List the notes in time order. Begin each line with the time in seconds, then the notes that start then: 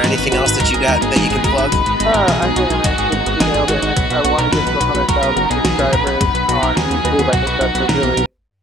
Already playing: G#3 B3 D#4 F#4 A#5
0.04 G#2 G#3 D#4 B4, snare, closed hi-hat
0.18 G#1 G#3, closed hi-hat
0.32 G#1 D#4 F#4, closed hi-hat
0.46 G#1 G#3 D#4, closed hi-hat
0.60 G#1 F#3 D#4 A#4, kick, closed hi-hat
0.74 G#1 G#4, closed hi-hat
0.88 D#2 G#3 D#4, closed hi-hat
1.02 G#1 G#3 B3 G#4, closed hi-hat
1.16 G#1 G#3 D#4, snare, closed hi-hat
1.30 G#1 G#4, closed hi-hat
1.44 G#1 G#3 F#4 B4, kick, closed hi-hat
1.58 G#1 G#3 D#4, closed hi-hat
1.72 F#1 F#3 G#3, kick, closed hi-hat
1.86 G#1 G#3, closed hi-hat
2.00 G#1 G#3 D#4, closed hi-hat
2.14 G#1 G#3 B3 A#4, closed hi-hat
2.28 B1 G#3 D#4 G#4, snare, closed hi-hat
2.42 B1 G#3, closed hi-hat
2.56 B1 D#4 F#4, closed hi-hat
2.70 B1 G#3 D#4, closed hi-hat
2.84 G#1 F#3 D#4 F#4, kick, closed hi-hat
2.98 G#1 G#4, closed hi-hat
3.12 G#1 G#3 D#4, closed hi-hat
3.26 G#1 G#3 B3, closed hi-hat
3.40 G#1 G#3 D#4 G#4, snare, closed hi-hat
3.54 G#1 G#4, closed hi-hat
3.68 G#1 G#3 F#4, closed hi-hat
3.82 G#1 G#3 D#4, closed hi-hat
3.96 B1 F#3 B3 D#4, kick, closed hi-hat
4.10 B1 B3, closed hi-hat
4.24 B1 B3 F#4, closed hi-hat
4.38 B1 B3 D#4 A#4, closed hi-hat
4.52 F#1 B3 F#4 B4, snare, closed hi-hat
4.66 B1 B3, closed hi-hat
4.80 B1 F#4 B4, closed hi-hat
4.94 B1 B3 F#4, closed hi-hat
5.08 B1 F#3 F#4 A#4, kick, closed hi-hat
5.22 B1 B4, closed hi-hat
5.36 F#1 B3 F#4, closed hi-hat
5.50 B1 B3 D#4 G#4, closed hi-hat
5.64 B1 B3 F#4, snare, closed hi-hat
5.78 B1 B4, closed hi-hat
5.93 B1 B3 B4, kick, closed hi-hat
6.07 B1 B3 F#4, closed hi-hat
6.21 F#1 F#3 B3, kick, closed hi-hat
6.34 B1 B3, closed hi-hat
6.48 B1 B3 F#4, closed hi-hat
6.63 B1 B3 D#4 A#4, closed hi-hat
6.76 D#2 B3 F#4 G#4, snare, closed hi-hat
6.90 D#2 B3, closed hi-hat
7.05 D#2 F#4 B4, closed hi-hat
7.19 D#2 B3 F#4, closed hi-hat
7.33 B1 F#3 F#4, kick, closed hi-hat
7.47 B1 B4, closed hi-hat
7.61 B1 F#3 D#4, closed hi-hat
7.75 B1 B3 B4, closed hi-hat
7.89 B1 B3 D#4 A#4, snare, closed hi-hat
8.03 B1 F#3 B3, closed hi-hat
8.17 B1 B3 D#4, closed hi-hat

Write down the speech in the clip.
anything else that you got that you can plug? Uh, I think I mean I think she nailed it. I, I want to get to hundred thousand subscribers on YouTube. I think that's a really